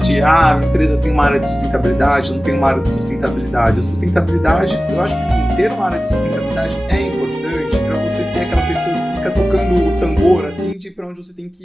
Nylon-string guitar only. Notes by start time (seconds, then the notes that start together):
Already playing: C3
0.00 F#3 A#3 D#4
0.41 B2 D#3 A3 C#4
1.22 A#2 D#3 G#3 C#4
1.84 D#3 G#3 C#4
2.04 F2
2.44 D#3 G#3 C#4
2.85 A#2 D#3 G#3 C#4
3.26 D#3 G#3 C#4
3.67 F2 D#3 G#3 C#4
4.48 D#3 G#3 C#4 F#4
4.88 G#3 C#4 F#4
5.28 A#2
5.48 G#3 C#4 F#4
6.11 A#2 E3 G#3 C#4
6.50 E3 G#3 C#4
6.91 D#3 B3 C#4 G4
7.12 B3 C#4 G4
7.72 G#3 B3 F#4 A#4
8.34 B3 F#4 A#4
8.53 D#3
8.95 B3 F#4 A#4
9.35 A#2 G#3 D4 G4
9.76 G#3 D4 G4
10.16 F2 G#3 D4 G4
10.58 G#3 D4 G4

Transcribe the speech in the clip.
de ah, a empresa tem uma área de sustentabilidade, não tem uma área de sustentabilidade. A sustentabilidade, eu acho que sim, ter uma área de sustentabilidade é importante para você ter aquela pessoa que fica tocando o tambor assim de para onde você tem que